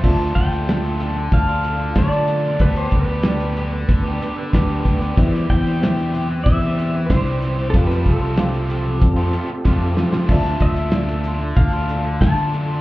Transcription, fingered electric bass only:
X:1
M:4/4
L:1/8
Q:1/4=94
K:Ddor
V:1 name="Fingered electric bass" clef=bass
D,, D,,3 D,,2 D,2 | D,, D,,3 D,, z D,, D,, | E,, E,,3 E,,2 C,,2 | F,, C,,3 F,, z F,, F, |
D,, D,,3 D,,2 D,2 |]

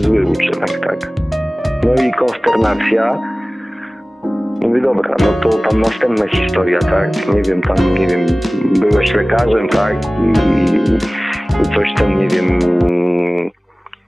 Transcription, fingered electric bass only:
X:1
M:4/4
L:1/16
Q:"Swing 16ths" 1/4=93
K:Ebdor
V:1 name="Fingered electric bass" clef=bass
D,,2 z4 z E,,2 z D,, D, z4 | z16 | E,,2 z4 z F,,2 z E,, E, z4 | A,,,2 z4 z C,,4 z =D,, ^C,, A,,,2 |
D,,2 z4 z E,,2 z D,, D, z4 |]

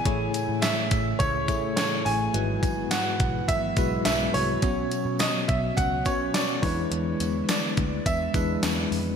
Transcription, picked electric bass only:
X:1
M:4/4
L:1/16
Q:1/4=105
K:E
V:1 name="Picked electric bass" clef=bass
A,,,2 z A,,2 z A,,,2 C,,2 A,,,2 z2 A,,,2 | G,,,2 G,,,2 z2 B,,,2 G,,,2 B,,,2 B,,,2 =C,,2 | B,,,2 z B,,2 z B,,,2 C,,2 B,,,2 z2 E,,2 | E,,2 E,,2 z2 =D,,2 E,,2 E,,2 E,,2 =F,,2 |]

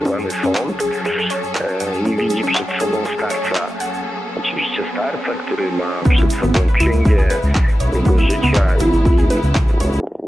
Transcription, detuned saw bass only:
X:1
M:4/4
L:1/16
Q:1/4=120
K:C#m
V:1 name="Detuned saw bass" clef=bass
F,, F,, z F,, F,,,2 C,, F,,, F,, F,, z F,, F,, z F,, F,, | F,, F,, z C,, F,, z F,, F,, F,, F,, z F,, E,, z E,, E,, | z16 | C,, C,, z G,,, C,, z C,, C,, C,, C,, z C,, B,,, z B,,, B,,, |
C,, C,, z C,, G,,, z G,,, G,,, C,, C,, z C,, C,, z C,, C,, |]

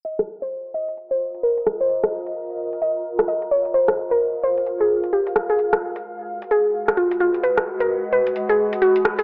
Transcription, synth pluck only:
X:1
M:4/4
L:1/16
Q:"Swing 16ths" 1/4=130
K:Fm
V:1 name="Synth pluck"
e z2 c z2 e z2 c z2 B z2 c | z8 e2 z2 e z d z | c z2 B z2 c z2 A z2 G z2 A | z8 A2 z2 F z F z |
_c z2 B z2 c z2 A z2 _G z2 A |]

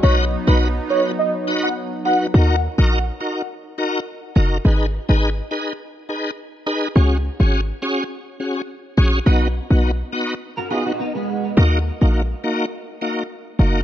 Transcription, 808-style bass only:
X:1
M:4/4
L:1/16
Q:1/4=104
K:Ebm
V:1 name="808-style bass" clef=bass
=B,,,3 B,,,3 z8 z2 | E,,3 B,,,3 z8 G,,,2 | A,,,3 A,,,3 z8 z2 | D,,3 A,,,3 z8 B,,,2 |
=B,,,3 B,,,3 z8 z2 | E,,3 B,,,3 z8 G,,,2 |]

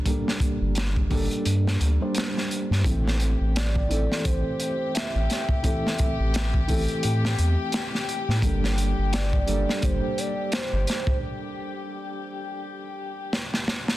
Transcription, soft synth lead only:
X:1
M:4/4
L:1/8
Q:"Swing 16ths" 1/4=86
K:Gdor
V:1 name="Soft synth lead"
z8 | z2 d2 c2 e2 | e3 z4 z | z2 d2 c d c2 |
z8 |]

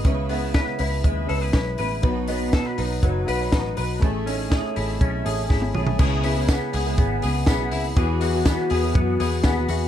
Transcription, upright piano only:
X:1
M:4/4
L:1/8
Q:1/4=122
K:C#m
V:1 name="Upright piano"
[CEB] [CEB] [CEB] [CEB] [CEB] [CEB] [CEB] [CEB] | [DFB] [DFB] [DFB] [DFB] [DFB] [DFB] [DFB] [DFB] | [A,CG] [A,CD] [A,CG] [A,CG] [A,CG] [A,CGe] [A,CGg] [A,CGb] | [B,CEG] [B,CEG] [B,CEG] [B,CEG] [B,CEG] [B,CEG] [B,CEG] [B,CEG] |
[B,EFG] [B,EFG] [B,EFG] [B,EFG] [B,EFG] [B,EFGb] [B,EFGg] [B,EFGe] |]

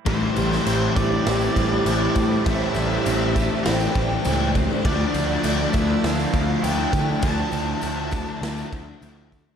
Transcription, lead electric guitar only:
X:1
M:4/4
L:1/8
Q:1/4=100
K:Aphr
V:1 name="Lead electric guitar"
c3 d4- d | e4 g3 z | d3 e f2 g2 | a6 z2 |]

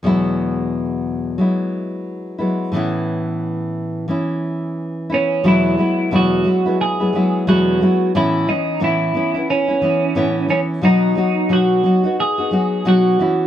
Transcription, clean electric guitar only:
X:1
M:4/4
L:1/8
Q:"Swing 16ths" 1/4=89
K:E
V:1 name="Clean electric guitar"
z8 | z6 z C | E2 F2 G2 F2 | E D E2 C3 C |
D2 F2 G2 F2 |]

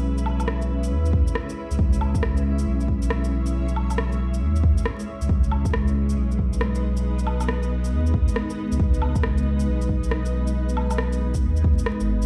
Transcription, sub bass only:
X:1
M:4/4
L:1/16
Q:"Swing 16ths" 1/4=137
K:C#m
V:1 name="Sub bass" clef=bass
B,,,8 D,,3 z4 C,, | C,,8 B,,,8- | B,,,8 D,,3 z4 C,, | C,,8 B,,,8- |
B,,,8 D,,3 z4 C,, | C,,8 B,,,8- | B,,,8 D,,3 z2 G,,,2 B,,, |]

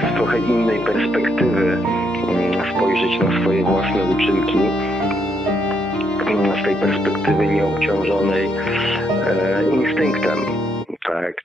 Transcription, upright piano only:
X:1
M:4/4
L:1/8
Q:1/4=66
K:Bb
V:1 name="Upright piano"
f4 b2 a2 | g3 f e2 z2 | g4 e4 |]
V:2 name="Upright piano" clef=bass
B,,, D B, F,, B, D B, F,, | C,, E G, G,, G, E G, G,, | E,, E G, B,, G, E G, B,, |]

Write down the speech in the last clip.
z trochę innej perspektywy mm, spojrzeć na swoje własne uczynki, mm, z tej perspektywy nieobciążonej e, instynktem, tak,